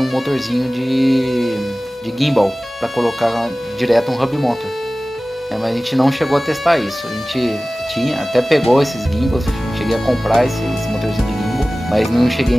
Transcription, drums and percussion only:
8.62 snare soft
9.05 mid tom medium
9.26 floor tom medium
9.48 kick medium
9.48 closed hi-hat medium
9.91 closed hi-hat medium
10.34 cross-stick medium
10.34 closed hi-hat medium
10.77 closed hi-hat medium
11.19 kick medium
11.19 closed hi-hat medium
11.62 kick medium
11.62 closed hi-hat medium
12.04 cross-stick medium
12.04 closed hi-hat medium
12.46 kick medium
12.46 closed hi-hat medium

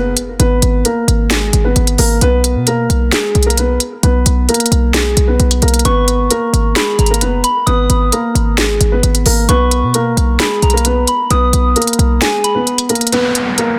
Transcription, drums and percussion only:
0.17 closed hi-hat medium
0.40 closed hi-hat medium
0.62 closed hi-hat medium
0.85 closed hi-hat medium
1.08 closed hi-hat medium
1.30 snare loud
1.30 closed hi-hat medium
1.53 closed hi-hat medium
1.76 closed hi-hat medium
1.87 closed hi-hat medium
1.98 open hi-hat medium
2.21 closed hi-hat medium
2.44 closed hi-hat medium
2.67 closed hi-hat medium
2.90 closed hi-hat medium
3.12 snare loud
3.12 closed hi-hat medium
3.35 closed hi-hat soft
3.43 closed hi-hat medium
3.50 closed hi-hat medium
3.57 closed hi-hat loud
3.80 closed hi-hat medium
4.03 closed hi-hat medium
4.26 closed hi-hat medium
4.49 closed hi-hat medium
4.54 closed hi-hat medium
4.60 closed hi-hat medium
4.66 closed hi-hat medium
4.72 closed hi-hat medium
4.94 snare loud
4.94 closed hi-hat medium
5.17 closed hi-hat medium
5.40 closed hi-hat medium
5.51 closed hi-hat medium
5.62 closed hi-hat soft
5.62 open hi-hat medium
5.68 closed hi-hat medium
5.74 closed hi-hat medium
5.79 closed hi-hat medium
5.85 closed hi-hat medium
6.08 closed hi-hat medium
6.30 closed hi-hat medium
6.54 closed hi-hat medium
6.76 snare loud
6.76 closed hi-hat medium
6.99 closed hi-hat soft
7.06 closed hi-hat medium
7.14 closed hi-hat medium
7.21 closed hi-hat loud
7.44 closed hi-hat medium
7.67 closed hi-hat medium
7.90 closed hi-hat medium
8.12 closed hi-hat medium
8.35 closed hi-hat medium
8.58 snare loud
8.58 closed hi-hat medium
8.81 closed hi-hat medium
9.03 closed hi-hat medium
9.15 closed hi-hat medium
9.26 open hi-hat medium
9.49 closed hi-hat medium
9.71 closed hi-hat medium
9.94 closed hi-hat medium
10.17 closed hi-hat medium
10.40 snare loud
10.40 closed hi-hat medium
10.62 closed hi-hat soft
10.70 closed hi-hat medium
10.77 closed hi-hat medium
10.85 closed hi-hat loud
11.07 closed hi-hat medium
11.30 closed hi-hat medium
11.53 closed hi-hat medium
11.76 closed hi-hat medium
11.82 closed hi-hat medium
11.87 closed hi-hat medium
11.93 closed hi-hat medium
11.99 closed hi-hat medium
12.21 snare loud
12.21 closed hi-hat medium
12.44 closed hi-hat medium
12.67 closed hi-hat medium
12.78 closed hi-hat medium
12.89 closed hi-hat soft
12.89 open hi-hat medium
12.95 closed hi-hat medium
13.01 closed hi-hat medium
13.07 closed hi-hat medium
13.12 closed hi-hat medium
13.35 closed hi-hat medium
13.58 closed hi-hat medium

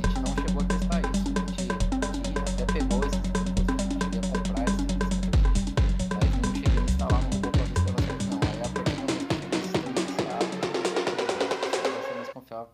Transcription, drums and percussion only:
0.04 cross-stick medium
0.04 closed hi-hat medium
0.16 closed hi-hat soft
0.26 open hi-hat loud
0.38 cross-stick medium
0.38 closed hi-hat soft
0.48 closed hi-hat medium
0.60 closed hi-hat soft
0.70 cross-stick medium
0.70 open hi-hat medium
0.82 closed hi-hat soft
0.92 closed hi-hat medium
1.04 cross-stick medium
1.04 closed hi-hat soft
1.14 open hi-hat loud
1.26 closed hi-hat soft
1.36 cross-stick medium
1.36 closed hi-hat medium
1.48 closed hi-hat soft
1.58 open hi-hat medium
1.70 cross-stick medium
1.70 closed hi-hat medium
1.80 closed hi-hat medium
1.92 closed hi-hat soft
2.02 cross-stick medium
2.02 open hi-hat loud
2.14 closed hi-hat soft
2.24 closed hi-hat medium
2.36 cross-stick medium
2.36 closed hi-hat medium
2.47 open hi-hat medium
2.58 closed hi-hat medium
2.69 cross-stick medium
2.69 closed hi-hat medium
2.80 closed hi-hat soft
2.91 open hi-hat loud
3.02 cross-stick medium
3.02 closed hi-hat medium
3.13 closed hi-hat medium
3.24 closed hi-hat soft
3.35 cross-stick medium
3.35 open hi-hat medium
3.46 closed hi-hat medium
3.57 closed hi-hat medium
3.68 cross-stick medium
3.68 closed hi-hat medium
3.79 open hi-hat loud
3.91 closed hi-hat medium
4.01 cross-stick medium
4.01 closed hi-hat medium
4.13 closed hi-hat medium
4.23 open hi-hat medium
4.35 cross-stick medium
4.35 closed hi-hat medium
4.45 closed hi-hat medium
4.57 closed hi-hat medium
4.67 cross-stick medium
4.67 open hi-hat loud
4.79 closed hi-hat medium
4.89 closed hi-hat medium
5.01 cross-stick medium
5.01 closed hi-hat medium
5.11 open hi-hat medium
5.23 closed hi-hat medium
5.33 kick loud
5.33 snare soft
5.33 closed hi-hat loud
5.45 cross-stick medium
5.45 closed hi-hat medium
5.55 open hi-hat loud
5.67 closed hi-hat medium
5.77 kick loud
5.77 cross-stick medium
5.77 snare soft
5.77 closed hi-hat loud
5.89 closed hi-hat medium
5.99 open hi-hat medium
6.11 cross-stick medium
6.11 closed hi-hat medium
6.21 kick loud
6.21 snare medium
6.21 closed hi-hat loud
6.33 closed hi-hat medium
6.44 cross-stick medium
6.44 open hi-hat loud
6.55 closed hi-hat medium
6.66 kick loud
6.66 snare medium
6.66 closed hi-hat medium
6.77 cross-stick medium
6.77 closed hi-hat medium
6.88 open hi-hat medium
6.99 closed hi-hat medium
7.10 kick loud
7.10 cross-stick medium
7.10 snare medium
7.10 closed hi-hat loud
7.21 closed hi-hat medium
7.32 open hi-hat loud
7.43 cross-stick medium
7.43 closed hi-hat medium
7.54 kick loud
7.54 snare medium
7.54 closed hi-hat loud
7.65 closed hi-hat medium
7.76 cross-stick medium
7.76 open hi-hat loud
7.88 closed hi-hat medium
7.98 kick loud
7.98 snare medium
7.98 closed hi-hat loud
8.10 cross-stick medium
8.10 closed hi-hat medium
8.20 open hi-hat loud
8.32 closed hi-hat medium
8.42 kick loud
8.42 cross-stick medium
8.42 snare medium
8.42 closed hi-hat loud
8.54 closed hi-hat medium
8.64 open hi-hat loud
8.76 cross-stick medium
8.76 closed hi-hat medium
8.86 kick loud
8.86 snare medium
8.86 closed hi-hat loud
8.98 closed hi-hat medium
9.08 snare medium
9.08 open hi-hat loud
9.20 closed hi-hat medium
9.30 kick loud
9.30 snare medium
9.30 closed hi-hat medium
9.42 closed hi-hat medium
9.52 snare medium
9.52 open hi-hat loud
9.64 closed hi-hat medium
9.74 kick loud
9.74 snare medium
9.74 closed hi-hat loud
9.86 closed hi-hat medium
9.97 snare medium
9.97 open hi-hat loud
10.08 closed hi-hat medium
10.19 kick loud
10.19 snare medium
10.19 closed hi-hat loud
10.30 closed hi-hat medium
10.41 snare medium
10.41 open hi-hat loud
10.52 closed hi-hat medium
10.63 kick loud
10.63 snare medium
10.63 closed hi-hat medium
10.74 snare medium
10.74 closed hi-hat medium
10.85 snare medium
10.85 open hi-hat loud
10.96 snare medium
10.96 closed hi-hat medium
11.07 kick loud
11.07 snare loud
11.07 closed hi-hat medium
11.19 snare medium
11.19 closed hi-hat medium
11.29 snare loud
11.29 open hi-hat medium
11.41 snare medium
11.41 closed hi-hat medium
11.51 kick loud
11.51 snare loud
11.51 closed hi-hat medium
11.63 snare medium
11.63 closed hi-hat medium
11.73 snare loud
11.73 open hi-hat loud
11.85 snare medium
11.85 closed hi-hat medium

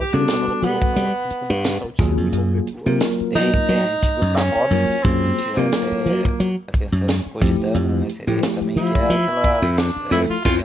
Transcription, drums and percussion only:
0.28 snare medium
0.28 closed hi-hat medium
0.48 closed hi-hat soft
0.63 closed hi-hat medium
0.82 kick medium
0.82 closed hi-hat soft
0.96 closed hi-hat medium
1.30 closed hi-hat medium
1.64 snare medium
1.64 closed hi-hat medium
1.99 kick medium
1.99 snare soft
1.99 closed hi-hat medium
2.33 closed hi-hat medium
2.67 closed hi-hat medium
2.86 closed hi-hat soft
3.00 snare loud
3.00 closed hi-hat medium
3.20 closed hi-hat soft
3.35 closed hi-hat medium
3.54 kick medium
3.69 closed hi-hat medium
3.87 closed hi-hat soft
4.02 kick medium
4.02 closed hi-hat soft
4.37 snare medium
4.37 closed hi-hat medium
4.56 closed hi-hat soft
4.71 open hi-hat medium
5.05 kick loud
5.05 closed hi-hat medium
5.24 closed hi-hat soft
5.39 closed hi-hat medium
5.72 snare loud
5.72 closed hi-hat medium
5.91 closed hi-hat soft
6.06 closed hi-hat medium
6.25 kick medium
6.25 closed hi-hat soft
6.40 closed hi-hat medium
6.74 kick medium
6.74 closed hi-hat medium
7.08 snare medium
7.08 closed hi-hat medium
7.42 kick medium
7.42 open hi-hat medium
7.75 closed hi-hat medium
8.09 closed hi-hat medium
8.28 closed hi-hat soft
8.43 snare loud
8.43 closed hi-hat medium
8.62 closed hi-hat soft
8.77 closed hi-hat medium
8.95 kick medium
9.11 closed hi-hat medium
9.29 closed hi-hat soft
9.44 kick medium
9.44 closed hi-hat medium
9.78 snare medium
9.78 closed hi-hat medium
9.97 closed hi-hat soft
10.12 open hi-hat medium
10.45 kick medium
10.45 snare medium

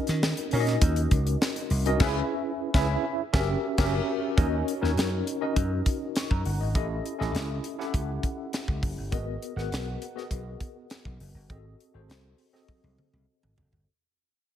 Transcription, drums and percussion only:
0.07 snare soft
0.07 closed hi-hat medium
0.23 snare loud
0.37 closed hi-hat medium
0.51 open hi-hat medium
0.67 snare soft
0.67 closed hi-hat medium
0.81 kick loud
0.81 closed hi-hat loud
0.96 closed hi-hat medium
1.11 kick medium
1.11 closed hi-hat medium
1.27 closed hi-hat medium
1.42 snare loud
1.56 closed hi-hat medium
1.70 open hi-hat medium
1.86 closed hi-hat medium
2.00 kick loud
2.00 snare loud
2.00 crash medium
2.74 kick loud
2.74 snare loud
3.34 kick loud
3.34 snare loud
3.78 kick loud
3.78 snare loud
3.78 crash medium
4.38 kick loud
4.38 closed hi-hat medium
4.68 closed hi-hat medium
4.84 snare soft
4.97 snare loud
4.97 closed hi-hat medium
5.27 closed hi-hat medium
5.56 kick medium
5.56 closed hi-hat loud
5.86 kick loud
5.86 closed hi-hat medium
6.16 snare loud
6.16 closed hi-hat medium
6.31 kick medium
6.45 open hi-hat medium
6.75 kick loud
6.75 closed hi-hat medium
7.06 closed hi-hat medium
7.21 snare soft
7.35 snare loud
7.35 closed hi-hat medium
7.64 closed hi-hat medium
7.80 snare soft
7.94 kick medium
7.94 closed hi-hat loud
8.23 kick medium
8.23 closed hi-hat medium
8.53 snare loud
8.53 closed hi-hat medium
8.68 kick loud
8.83 kick loud
8.83 open hi-hat medium
9.12 kick loud
9.12 closed hi-hat medium
9.42 closed hi-hat medium
9.58 snare soft
9.72 snare loud
9.72 closed hi-hat medium
10.02 closed hi-hat medium
10.18 snare soft
10.31 kick medium
10.31 closed hi-hat loud
10.60 kick medium
10.60 closed hi-hat medium
10.90 snare loud
10.90 closed hi-hat medium
11.05 kick medium
11.20 open hi-hat medium
11.50 kick loud
11.50 closed hi-hat medium
11.80 closed hi-hat medium
12.10 snare loud
12.10 closed hi-hat medium
12.38 open hi-hat medium
12.55 snare soft
12.68 kick medium
12.68 high tom medium
12.84 high tom medium
12.98 mid tom medium
13.14 mid tom medium
13.43 mid tom medium
13.58 floor tom loud
13.73 floor tom medium

